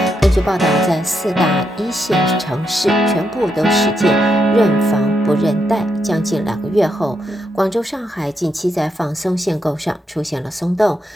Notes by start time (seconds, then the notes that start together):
0.07 closed hi-hat
0.22 kick, cross-stick, closed hi-hat
0.45 muted clean electric guitar stroke
0.59 F#3 A3 C#4 F#4, open hi-hat
0.83 closed hi-hat
1.36 F#3 B3 D#4 F#4
2.11 F#3 B3 D#4 F#4
2.87 G#3 B3 E4 G#4
3.49 muted clean electric guitar stroke
3.63 G#3 B3 E4 G#4
4.00 G#3 C#4 E4
4.06 G#4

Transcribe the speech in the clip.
根据报道，在四大一线城市全部都实践认房不认贷。将近两个月后，广州、上海近期在放松限购上出现了松动，